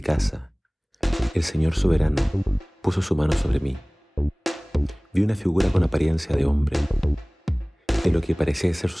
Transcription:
0.17 acid bass G1
1.03 acid bass F1, snare
1.13 snare
1.19 acid bass A#1, snare
1.76 acid bass G1
2.17 acid bass G1, snare
2.34 acid bass G2
2.46 acid bass G1
3.32 acid bass F1, snare
3.48 acid bass A#1
4.18 acid bass D2
4.46 snare
4.75 acid bass D2, kick
5.60 acid bass A1, snare
5.76 acid bass F#2, kick
6.34 acid bass D2, kick
6.75 acid bass D2, snare
6.91 acid bass D1
7.03 acid bass D2, kick
7.48 kick
7.89 acid bass A1, snare
7.94 snare
7.98 snare
8.05 acid bass F#2, kick

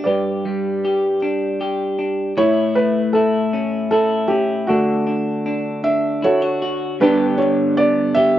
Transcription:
0.04 clean electric guitar G2 G4, felt piano B4 D5
0.45 clean electric guitar G3
0.85 clean electric guitar G4
1.22 clean electric guitar D4
1.61 clean electric guitar G4
1.99 clean electric guitar D4
2.37 clean electric guitar A2 E4, felt piano E4 C#5
2.75 clean electric guitar A3, felt piano B4
3.13 clean electric guitar E4, felt piano A4
3.53 clean electric guitar C#4
3.91 clean electric guitar E4, felt piano A4
4.28 clean electric guitar C#4, felt piano G4
4.67 clean electric guitar D3 D4, felt piano A3 F#4
5.07 clean electric guitar D4
5.46 clean electric guitar D4
5.84 clean electric guitar D4, felt piano E5
6.22 clean electric guitar E4, felt piano F#4 A4 C#5
6.42 clean electric guitar F#4
6.62 clean electric guitar F#4
7.00 clean electric guitar G2 D3 B3 D4 G4, felt piano D4 G4 B4
7.38 clean electric guitar D3, felt piano C#5
7.77 clean electric guitar B3, felt piano D5
8.15 clean electric guitar G4, felt piano E5

